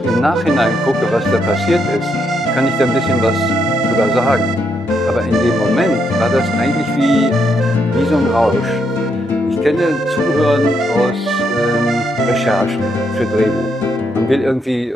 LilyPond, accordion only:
\new Staff \with { instrumentName = "Accordion" } { \time 4/4 \key c \mixolydian \tempo 4 = 99 b'8 b'16 d''8. d''16 c''16 d''16 e''16 f''8. f''8 f''16 | e''2.~ e''8 r8 | c''8 c''16 d''8. e''16 f''16 d''8 f''4 e''8 | d''8 c''8 bes'2 r4 |
c''8 c''16 d''8. e''16 f''16 d''8 d''4 f''8 | e''8 d''8 c''2 r4 | }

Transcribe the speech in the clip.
im Nachhinein gucke, was da passiert ist, kann ich da ein bisschen was drüber sagen. Aber in dem Moment war das eigentlich wie, wie so ein Rausch. Ich kenne Zuhören aus ähm, Recherchen für Drehbuch. Man will irgendwie